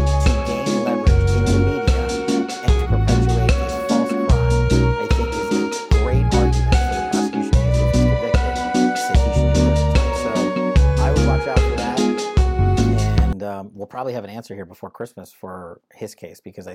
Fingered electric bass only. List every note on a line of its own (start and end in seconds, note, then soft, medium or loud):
0.00 0.23 C#2 medium
1.07 1.44 F#1 loud
1.48 1.66 F#1 loud
2.90 3.08 G#1 medium
3.09 3.46 A#1 medium
4.30 4.67 B1 medium
4.71 4.89 B1 medium
6.13 6.31 A#1 medium
6.33 6.69 B1 medium
7.53 7.90 B1 loud
7.94 8.13 B1 loud
9.36 9.54 C#2 medium
9.56 9.92 D2 medium
10.76 11.13 C#2 loud
11.17 11.35 C#2 loud
12.59 12.76 F#1 medium
12.78 13.15 G#1 medium